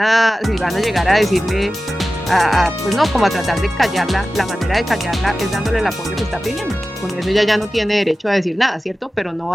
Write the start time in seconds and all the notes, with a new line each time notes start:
0.43 D#2 C#4 D#4 F#4 A#4 C#5 D#6, kick, closed hi-hat, shaker
0.57 finger snap, shaker
0.70 F#3 C#4 D#4 A#4 F5, open hi-hat, shaker
0.84 A#1, finger snap, closed hi-hat, shaker
0.96 F#4, kick, snare, closed hi-hat, shaker
1.09 F#3 C#4 D#4 F4 F#4 A#4, closed hi-hat, shaker
1.22 A#1 G#4, finger snap, open hi-hat, shaker
1.35 D#2, closed hi-hat, high conga, low conga, shaker
1.48 F#3 C#4 D#4 F4 F#4 A#4, kick, closed hi-hat, shaker
1.62 G#2, shaker
1.74 open hi-hat, high conga, shaker
1.87 D#2 C#4 D#4 F#4 C#5, closed hi-hat, high bongo, shaker
2.00 F#3 C#4 D#4 A#4 F5, kick, snare, closed hi-hat, shaker
2.14 shaker
2.26 A#1 A#4, muted clean electric guitar stroke, open hi-hat, high bongo, low conga, shaker
2.39 G#3 A#3 C#4 F4 A#4, closed hi-hat, shaker
2.52 A#1 C#4 F4 G#4 A#4 D#5 G#5 C#6, kick, closed hi-hat, shaker
2.66 finger snap, shaker
2.78 G#3 A#3 C#4 F4 A#4, open hi-hat, shaker
2.92 A#2, finger snap, closed hi-hat, shaker
3.04 C#5, kick, snare, closed hi-hat, shaker
3.18 G#3 A#3 C#4 F4 G#4 A#4, closed hi-hat, high bongo, shaker
3.31 F2, open hi-hat, shaker
3.44 A#1, closed hi-hat, high conga, low conga, shaker
3.57 G#3 A#3 C#4 F4 G#4 A#4 C#5, kick, closed hi-hat, shaker
3.70 shaker
3.83 F2, open hi-hat, high conga, shaker
3.96 C#4 F4 G#4 A#4, snare, closed hi-hat, shaker
4.09 A#1 G#3 A#3 C#4 F4 A#4, kick, snare, closed hi-hat, shaker
4.23 shaker
4.35 muted clean electric guitar stroke, open hi-hat, low conga, shaker
4.48 F#3 C#4 D#4 F4 A#4, closed hi-hat, shaker
4.61 D#2 C#4 D#4 F#4 A#4 C#5 D#6, kick, closed hi-hat, shaker
4.75 finger snap, shaker
4.87 F#3 C#4 D#4 A#4 F5, open hi-hat, shaker
5.00 A#1, finger snap, closed hi-hat, shaker
5.13 F#4, kick, snare, closed hi-hat, shaker
5.26 F#3 C#4 D#4 F4 F#4 A#4, closed hi-hat, shaker
5.39 A#1 G#4, finger snap, open hi-hat, shaker
5.53 D#2, closed hi-hat, high conga, low conga, shaker
5.65 F#3 C#4 D#4 F4 F#4 A#4, muted picked electric bass stroke, kick, closed hi-hat, shaker
5.79 G#2, shaker
5.91 open hi-hat, high conga, shaker
6.04 D#2 C#4 D#4 F#4 A#4, closed hi-hat, high bongo, shaker
6.17 F#3 C#4 D#4 A#4 F5, kick, snare, closed hi-hat, shaker
6.31 shaker
6.43 A#1 C#5, muted clean electric guitar stroke, open hi-hat, high bongo, low conga, shaker
6.57 G#3 B3 D#4 F4 A#4, closed hi-hat, shaker
6.70 C#2 B3 D#4 F4 A#4 C#5 F5 A#5 D#6, kick, closed hi-hat, shaker
6.83 finger snap, shaker
6.95 G#3 B3 D#4 F4 A#4, open hi-hat, shaker
7.09 C#3, finger snap, closed hi-hat, shaker
7.22 D#5, kick, snare, open hi-hat, shaker
7.35 G#3 B3 D#4 F4 A#4, closed hi-hat, high bongo, shaker
7.48 G#2, open hi-hat, shaker
7.62 C#2, closed hi-hat, high conga, low conga, shaker
7.73 G#3 B3 D#4 F4 A#4, kick, closed hi-hat, shaker
7.88 shaker
8.00 G#2 G#5, open hi-hat, high conga, shaker
8.13 B3 D#4 F4 A#4, snare, closed hi-hat, shaker
8.26 G#3 B3 D#4 F4 A#4 F5, kick, snare, closed hi-hat, shaker
8.40 shaker
8.52 C#2 C#5, muted clean electric guitar stroke, open hi-hat, low conga, shaker
8.66 C#2, closed hi-hat, shaker